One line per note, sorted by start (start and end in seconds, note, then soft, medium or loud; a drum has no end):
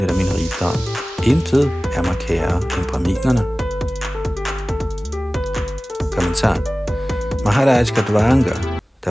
0.09 0.30 A1 loud
0.09 0.61 B4 loud
0.09 kick loud
0.09 closed hi-hat medium
0.09 crash loud
0.09 downlifter medium
0.20 closed hi-hat medium
0.31 0.52 A1 loud
0.31 kick loud
0.31 closed hi-hat medium
0.38 closed hi-hat medium
0.45 closed hi-hat medium
0.52 clap loud
0.52 closed hi-hat medium
0.64 0.81 A4 medium
0.74 0.95 A2 loud
0.74 kick loud
0.74 closed hi-hat medium
0.86 1.16 G4 medium
0.86 closed hi-hat medium
0.96 clap loud
0.96 closed hi-hat medium
1.08 closed hi-hat medium
1.18 1.81 E2 loud
1.18 1.59 A4 medium
1.18 kick loud
1.18 closed hi-hat medium
1.30 kick loud
1.30 closed hi-hat medium
1.40 closed hi-hat soft
1.47 closed hi-hat medium
1.55 closed hi-hat medium
1.62 1.79 G4 medium
1.62 closed hi-hat medium
1.84 2.05 A1 loud
1.84 2.36 B4 loud
1.84 kick loud
1.84 closed hi-hat medium
1.96 closed hi-hat medium
2.06 2.48 A1 loud
2.06 kick loud
2.06 clap medium
2.06 closed hi-hat medium
2.13 closed hi-hat medium
2.20 closed hi-hat medium
2.28 closed hi-hat medium
2.39 2.56 A4 medium
2.50 3.03 C2 loud
2.50 kick loud
2.50 open hi-hat medium
2.61 2.69 G4 medium
2.61 closed hi-hat medium
2.71 3.03 A4 medium
2.71 clap loud
2.71 closed hi-hat medium
2.83 closed hi-hat medium
2.93 closed hi-hat medium
3.05 3.57 A1 loud
3.05 3.13 B4 medium
3.05 kick loud
3.05 closed hi-hat medium
3.15 3.32 C5 medium
3.15 closed hi-hat soft
3.23 closed hi-hat medium
3.30 closed hi-hat medium
3.37 3.54 A4 medium
3.37 closed hi-hat medium
3.59 3.80 G1 loud
3.59 4.11 B4 loud
3.59 kick loud
3.59 closed hi-hat medium
3.71 closed hi-hat medium
3.81 4.23 G1 loud
3.81 kick loud
3.81 closed hi-hat medium
3.88 closed hi-hat medium
3.96 closed hi-hat medium
4.03 clap loud
4.03 closed hi-hat medium
4.14 4.31 A4 medium
4.25 4.67 G1 loud
4.25 kick loud
4.25 closed hi-hat medium
4.36 4.67 G4 medium
4.36 closed hi-hat medium
4.47 clap loud
4.47 closed hi-hat medium
4.58 closed hi-hat medium
4.68 5.04 G1 loud
4.68 5.10 A4 medium
4.68 kick loud
4.68 closed hi-hat medium
4.80 kick medium
4.80 closed hi-hat medium
4.91 closed hi-hat soft
4.98 closed hi-hat medium
5.02 5.33 D2 loud
5.02 closed hi-hat medium
5.12 5.29 G4 medium
5.12 closed hi-hat medium
5.34 5.55 G1 loud
5.34 5.86 B4 loud
5.34 kick loud
5.34 closed hi-hat medium
5.46 closed hi-hat medium
5.56 5.77 G1 loud
5.56 kick loud
5.56 clap medium
5.56 closed hi-hat soft
5.68 closed hi-hat medium
5.78 closed hi-hat medium
5.84 closed hi-hat medium
5.90 6.06 A4 medium
5.90 closed hi-hat medium
5.95 closed hi-hat medium
6.00 6.42 G1 loud
6.00 kick loud
6.00 open hi-hat medium
6.12 6.19 G4 medium
6.12 closed hi-hat medium
6.22 6.53 A4 medium
6.22 clap loud
6.22 closed hi-hat medium
6.34 closed hi-hat medium
6.44 6.86 G1 loud
6.44 kick loud
6.44 closed hi-hat medium
6.55 6.63 B4 medium
6.55 kick loud
6.55 closed hi-hat medium
6.66 6.82 D5 medium
6.66 closed hi-hat medium
6.87 7.09 G1 loud
6.87 7.04 B4 medium
6.87 kick loud
6.87 closed hi-hat medium
7.09 7.30 A1 loud
7.09 8.79 C3 medium
7.09 8.79 A3 medium
7.09 8.79 B3 medium
7.09 8.79 E4 loud
7.09 7.62 B4 loud
7.09 kick loud
7.09 closed hi-hat medium
7.21 closed hi-hat medium
7.31 7.52 A1 loud
7.31 kick loud
7.31 closed hi-hat soft
7.39 closed hi-hat medium
7.46 closed hi-hat medium
7.53 clap loud
7.53 closed hi-hat medium
7.65 7.81 A4 medium
7.75 7.96 A2 loud
7.75 kick loud
7.75 closed hi-hat medium
7.87 8.17 G4 medium
7.87 closed hi-hat medium
7.97 clap loud
7.97 closed hi-hat medium
8.09 closed hi-hat medium
8.19 8.79 E2 loud
8.19 8.60 A4 medium
8.19 kick loud
8.19 closed hi-hat medium
8.31 kick loud
8.31 closed hi-hat medium
8.41 closed hi-hat soft
8.48 closed hi-hat medium
8.55 closed hi-hat medium
8.63 8.79 G4 medium
8.63 closed hi-hat medium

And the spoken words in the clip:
eller min rigdom? Intet er mig kære end braminerne. Kommentar. Maharaj Kadvanga, der